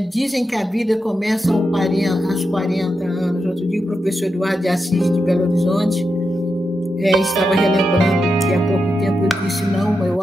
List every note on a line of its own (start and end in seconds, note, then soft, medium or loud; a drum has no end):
1.44 4.90 F3 medium
1.44 4.91 C4 medium
1.44 4.92 D#4 medium
1.50 4.93 G4 medium
1.50 4.94 G#4 medium
1.50 4.95 A#4 medium
4.92 7.51 F3 medium
4.92 7.52 C4 medium
4.92 7.53 D#4 medium
4.97 7.54 G4 medium
4.97 7.55 G#4 medium
4.97 7.56 C5 medium
7.14 7.35 G4 medium
7.14 7.34 C5 medium
7.14 7.54 A#5 medium
7.36 7.57 G#4 medium
7.36 7.56 D5 medium
7.55 7.97 F3 medium
7.55 8.00 C4 soft
7.55 8.01 D#4 soft
7.55 8.01 G4 soft
7.55 8.02 G#4 medium
7.55 7.78 A#4 medium
7.55 7.78 D#5 medium
7.55 7.98 G5 medium
7.60 8.02 A#4 medium
7.79 8.00 G#4 medium
7.79 8.00 D5 medium
7.96 10.19 G#2 medium
7.96 10.19 F3 medium
8.01 10.19 A#3 medium
8.01 10.19 C4 medium
8.01 8.22 G4 medium
8.01 8.21 C5 medium
8.01 8.41 F5 medium
8.05 10.19 G#4 medium
8.22 9.49 D#4 medium
8.22 9.49 G#4 medium
9.31 finger snap medium